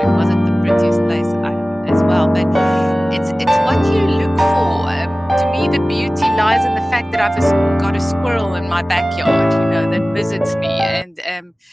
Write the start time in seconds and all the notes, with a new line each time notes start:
Already playing: A#4 D5 G5
0.03 G2 F3 G3
0.08 A#3
0.68 F4 A#4 D5
1.88 F#2 E3 G#3 A#3
1.92 D#4
2.55 A#4 C#5 F#5
3.47 C5 D5 A5
3.69 F2
3.73 D3 A3
3.81 G4
4.39 D5 G5 A#5
5.30 C5 D5 G5
5.58 D3 G3 F4
6.22 A5
6.52 G5
7.14 F5
7.37 F2
7.41 D3 A3 G4 A4 D5
7.48 G4
8.97 F5
9.25 A2 E3 C#4 G4 C#5 E5
10.18 A4
10.41 C#5
10.64 E5
10.80 G5
10.86 G5